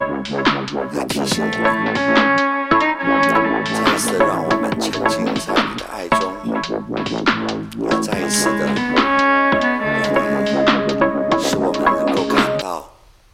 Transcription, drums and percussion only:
0.25 open hi-hat
0.46 snare, clap
0.68 closed hi-hat
1.10 kick, closed hi-hat
1.32 kick
1.53 closed hi-hat
1.86 snare
1.95 kick, open hi-hat
2.17 snare, clap
2.38 closed hi-hat
2.71 kick
2.81 closed hi-hat
3.23 closed hi-hat
3.66 open hi-hat
3.87 snare, clap
4.08 closed hi-hat
4.51 kick, closed hi-hat
4.72 kick
4.93 closed hi-hat
5.26 snare
5.36 kick, open hi-hat
5.57 snare, clap
5.78 closed hi-hat
6.12 kick
6.21 closed hi-hat
6.63 closed hi-hat
6.97 snare
7.06 kick, open hi-hat
7.18 closed hi-hat
7.27 snare, clap
7.49 closed hi-hat
7.91 kick, closed hi-hat
8.12 kick
8.34 closed hi-hat
8.67 snare
8.76 kick, open hi-hat
8.98 snare, clap
9.19 closed hi-hat
9.52 kick
9.61 closed hi-hat
10.04 closed hi-hat
10.46 open hi-hat
10.68 snare, clap
10.89 closed hi-hat
11.32 kick, closed hi-hat
11.53 kick
11.74 closed hi-hat
12.07 snare
12.17 kick, open hi-hat
12.38 snare, clap

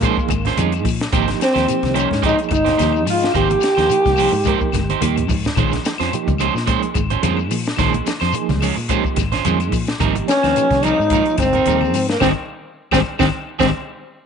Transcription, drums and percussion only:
0.02 kick, closed hi-hat, shekere
0.17 kick, shekere
0.29 kick, closed hi-hat, high conga, claves, shekere
0.45 snare, closed hi-hat, low conga, shekere
0.57 closed hi-hat, high conga, shekere
0.72 closed hi-hat, claves, shekere
0.85 kick, open hi-hat, shekere
1.00 snare, closed hi-hat, shekere
1.12 kick, closed hi-hat, high conga, low conga, claves, shekere
1.28 snare, closed hi-hat, high conga, shekere
1.41 snare, closed hi-hat, shekere
1.55 snare, closed hi-hat, claves, shekere
1.68 closed hi-hat, high conga, shekere
1.83 kick, snare, closed hi-hat, high conga, shekere
1.94 closed hi-hat, claves
1.99 shekere
2.11 snare, low conga
2.15 shekere
2.23 kick, closed hi-hat
2.28 shekere
2.39 closed hi-hat
2.43 shekere
2.49 kick, closed hi-hat, high conga, claves
2.55 shekere
2.66 snare, closed hi-hat, low conga, shekere
2.79 snare, closed hi-hat, high conga, shekere
2.93 claves, shekere
3.07 open hi-hat, shekere
3.22 snare, closed hi-hat, shekere
3.32 kick, closed hi-hat, high conga, low conga, claves, shekere
3.49 closed hi-hat, high conga, shekere
3.61 snare, closed hi-hat, shekere
3.75 closed hi-hat, claves, shekere
3.79 snare
3.90 closed hi-hat, high conga, shekere
4.05 kick, snare, closed hi-hat, high conga, shekere
4.16 open hi-hat, claves, shekere
4.33 shekere
4.44 kick, closed hi-hat, high conga, shekere
4.61 kick, shekere
4.72 kick, snare, closed hi-hat, high conga, claves, shekere
4.90 closed hi-hat, high conga, shekere
5.01 closed hi-hat, low conga, shekere
5.16 closed hi-hat, low conga, claves, shekere
5.29 kick, open hi-hat, low conga, shekere
5.44 snare, closed hi-hat, low conga, shekere
5.56 kick, closed hi-hat, high conga, low conga, claves, shekere
5.71 snare, closed hi-hat, high conga, shekere
5.85 snare, closed hi-hat, shekere
5.98 snare, closed hi-hat, claves, shekere
6.13 closed hi-hat, high conga, shekere
6.28 kick, closed hi-hat, high conga, shekere
6.38 closed hi-hat, claves, shekere
6.56 snare, shekere
6.67 kick, closed hi-hat, high conga, shekere
6.83 closed hi-hat, shekere
6.94 kick, closed hi-hat, high conga, claves, shekere
7.10 closed hi-hat, low conga, shekere
7.23 closed hi-hat, high conga, shekere
7.37 claves, shekere
7.51 open hi-hat, shekere
7.65 snare, closed hi-hat, shekere
7.76 kick, snare, closed hi-hat, high conga, low conga, claves, shekere
7.93 closed hi-hat, high conga, shekere
8.07 snare, closed hi-hat, shekere
8.20 snare, closed hi-hat, claves, shekere
8.32 closed hi-hat, high conga, shekere
8.49 kick, snare, closed hi-hat, high conga, shekere
8.61 open hi-hat, high conga, claves, shekere
8.77 shekere
8.89 kick, closed hi-hat, shekere
9.04 kick, shekere
9.16 kick, snare, closed hi-hat, high conga, claves, shekere
9.32 snare, closed hi-hat, low conga, shekere
9.45 closed hi-hat, high conga, shekere
9.60 closed hi-hat, claves, shekere
9.72 kick, open hi-hat, shekere
9.87 snare, closed hi-hat, shekere
10.00 kick, closed hi-hat, high conga, low conga, claves, shekere
10.15 closed hi-hat, high conga, shekere
10.28 snare, closed hi-hat, shekere
10.43 snare, closed hi-hat, claves, shekere
10.56 closed hi-hat, high conga, shekere
10.71 kick, snare, closed hi-hat, high conga, shekere
10.83 closed hi-hat, claves, shekere
11.01 shekere
11.10 kick, closed hi-hat, high conga, shekere
11.26 closed hi-hat
11.30 shekere
11.38 kick, snare, closed hi-hat, high conga, claves, shekere
11.53 closed hi-hat, low conga, shekere
11.66 closed hi-hat, high conga, shekere
11.81 high conga, claves, shekere
11.94 open hi-hat, shekere
12.08 snare, closed hi-hat, shekere
12.20 kick, snare, high conga, claves, shekere
12.91 kick, snare, high conga, claves, shekere
13.19 kick, snare, high conga, claves, shekere
13.60 kick, snare, high conga, claves, shekere

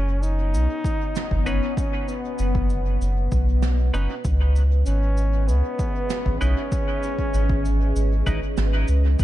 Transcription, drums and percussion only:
0.23 cabasa
0.54 cabasa
0.84 kick, cabasa
1.15 snare, cabasa
1.31 kick
1.46 cabasa
1.77 kick, cabasa
2.08 cabasa
2.38 cabasa
2.55 kick
2.70 cabasa
3.01 cabasa
3.32 kick, cabasa
3.62 snare, cabasa
3.94 cabasa
4.25 kick, cabasa
4.56 cabasa
4.86 cabasa
5.17 cabasa
5.49 cabasa
5.79 kick, cabasa
6.10 snare, cabasa
6.26 kick
6.41 cabasa
6.72 kick, cabasa
7.03 cabasa
7.19 kick
7.34 cabasa
7.50 kick
7.65 cabasa
7.96 cabasa
8.27 kick, cabasa
8.57 snare, cabasa
8.88 cabasa
9.19 kick, cabasa

